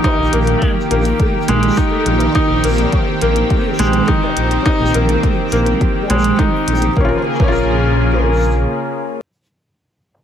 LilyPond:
<<
  \new Staff \with { instrumentName = "Felt piano" } { \time 4/4 \key ees \mixolydian \tempo 4 = 104 ees'8 bes4 bes4 aes8 ees'4 | ees'8 bes4 bes4 aes8 ees'4 | ees'8 bes4 bes4 aes8 ees'4 | <bes des' f' bes'>16 r8 <bes des' f' bes'>2.~ <bes des' f' bes'>16 | }
  \new Staff \with { instrumentName = "Analog synth pad" } { \time 4/4 \key ees \mixolydian << { <ees g'>1~ | <ees g'>1~ | <ees g'>1 | <des bes aes'>1 | } \\ { bes1 | c'1~ | c'1 | r1 | } >> }
  \new Staff \with { instrumentName = "Detuned saw bass" } { \clef bass \time 4/4 \key ees \mixolydian r16 bes,,16 bes,,8 r8 bes,,8 r8 bes,,8 r8 bes,,8 | r16 bes,,16 bes,,8 r8 bes,,8 r8 bes,,8 r8 bes,,8 | r16 bes,,16 bes,,8 r8 bes,,8 r8 bes,,8 r8 bes,,8 | bes,,16 r8 bes,,2~ bes,,16 r4 | }
  \new DrumStaff \with { instrumentName = "Drums" } \drummode { \time 4/4 <hh bd>8 hh16 hh16 <hh bd>8 hh16 hh16 <hh bd>8 hh16 hh16 <hh bd>8 hh16 hh16 | <hh bd>8 hh16 hh16 <hh bd>8 hh16 hh16 <hh bd>8 hh16 hh16 <hh bd>8 hh16 hh16 | <hh bd>8 hh16 hh16 <hh bd>8 hh16 hh16 <hh bd>8 hh16 hh16 <hh bd>8 hh16 hh16 | bd8. bd16 r4 r4 r4 | }
>>